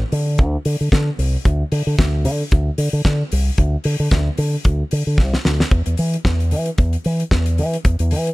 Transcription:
0.12 fingered electric bass D3, open hi-hat
0.38 fingered electric bass D2, kick, closed hi-hat
0.65 fingered electric bass D3, open hi-hat
0.81 fingered electric bass D3
0.92 fingered electric bass D3, kick, snare, closed hi-hat
1.19 fingered electric bass C2, open hi-hat
1.45 fingered electric bass D2, kick, closed hi-hat
1.72 fingered electric bass D3, open hi-hat
1.87 fingered electric bass D3
1.99 fingered electric bass D2, kick, snare, closed hi-hat
2.25 fingered electric bass D3, open hi-hat
2.51 fingered electric bass D2, kick, closed hi-hat
2.78 fingered electric bass D3, open hi-hat
2.93 fingered electric bass D3
3.05 fingered electric bass D3, kick, snare, closed hi-hat
3.32 fingered electric bass C2, open hi-hat
3.58 fingered electric bass D2, kick, closed hi-hat
3.84 fingered electric bass D3, open hi-hat
4.00 fingered electric bass D3
4.11 fingered electric bass D2, kick, snare, closed hi-hat
4.37 fingered electric bass D3, open hi-hat
4.64 fingered electric bass D2, kick, closed hi-hat
4.91 fingered electric bass D3, open hi-hat
5.07 fingered electric bass D3
5.18 fingered electric bass C2, kick, snare
5.34 snare
5.45 fingered electric bass D2, snare
5.60 snare
5.71 fingered electric bass E2, kick, closed hi-hat
5.86 fingered electric bass E2, closed hi-hat
5.97 fingered electric bass E3, open hi-hat
6.14 closed hi-hat
6.25 fingered electric bass E2, kick, snare
6.40 closed hi-hat
6.51 fingered electric bass E3, open hi-hat
6.66 closed hi-hat
6.78 fingered electric bass E2, kick, closed hi-hat
6.93 closed hi-hat
7.04 fingered electric bass E3, open hi-hat
7.20 closed hi-hat
7.31 fingered electric bass E2, kick, snare
7.46 closed hi-hat
7.58 fingered electric bass E3, open hi-hat
7.73 closed hi-hat
7.85 fingered electric bass E2, kick, closed hi-hat
7.99 fingered electric bass E2, closed hi-hat
8.11 fingered electric bass E3, open hi-hat
8.27 closed hi-hat

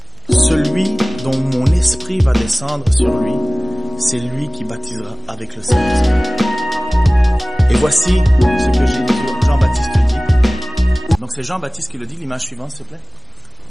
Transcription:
0.29 grand piano B2 F#3, kick, closed hi-hat
0.33 grand piano A#3 C#4
0.37 grand piano D#4
0.50 closed hi-hat
0.65 closed hi-hat
0.85 closed hi-hat
0.99 cross-stick, snare, closed hi-hat
1.18 closed hi-hat
1.33 closed hi-hat
1.52 closed hi-hat
1.66 kick, closed hi-hat
1.85 closed hi-hat
2.00 closed hi-hat
2.20 kick, closed hi-hat
2.35 cross-stick, snare, closed hi-hat
2.53 closed hi-hat
2.68 closed hi-hat
2.86 kick, closed hi-hat
2.99 grand piano B2 F#3
3.03 grand piano A#3 C#4
3.07 grand piano D#4
5.68 analog synth bass B1, grand piano F#3 B3, tonewheel organ D#4 F#4 D#5 A#5, muted trumpet G#5, kick, closed hi-hat, crash
5.72 grand piano A#3 C#4
5.76 grand piano D#4
5.90 closed hi-hat
6.04 muted trumpet F#5, closed hi-hat
6.24 closed hi-hat
6.38 muted trumpet A#5, cross-stick, snare, closed hi-hat
6.58 closed hi-hat
6.72 closed hi-hat
6.91 analog synth bass A#1, muted trumpet A#5, closed hi-hat
7.06 analog synth bass A#1, muted trumpet G#5, kick, closed hi-hat
7.24 closed hi-hat
7.40 muted trumpet F#5, closed hi-hat
7.59 kick, closed hi-hat
7.74 cross-stick, snare, closed hi-hat
7.92 closed hi-hat
8.08 analog synth bass A#1, closed hi-hat
8.26 kick, closed hi-hat
8.38 analog synth bass B1, grand piano B2 F#3, muted trumpet G#5, kick, closed hi-hat
8.43 grand piano A#3 C#4 D#4
8.60 closed hi-hat
8.74 muted trumpet F#5, closed hi-hat
8.94 closed hi-hat
9.08 muted trumpet A#5, cross-stick, snare, closed hi-hat
9.28 closed hi-hat
9.42 kick, closed hi-hat
9.61 analog synth bass B1, muted trumpet A#5, kick, closed hi-hat
9.76 muted trumpet G#5, closed hi-hat
9.94 kick, snare, closed hi-hat
10.09 muted trumpet F#5, closed hi-hat
10.29 analog synth bass A#1, kick, closed hi-hat
10.44 cross-stick, snare, closed hi-hat
10.62 closed hi-hat
10.77 analog synth bass B1, closed hi-hat
10.95 closed hi-hat
11.09 analog synth bass B1, grand piano E3 G#3, tonewheel organ C#4 G#4 C#5 B5, muted trumpet G#5, kick, closed hi-hat

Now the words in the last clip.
Celui dont mon esprit va descendre sur lui, c'est lui qui baptisera avec le Saint-Esprit. Et voici ce que Jean-Baptiste dit. Donc c'est Jean-Baptiste qui le dit, l'image suivante, s'il te plaît.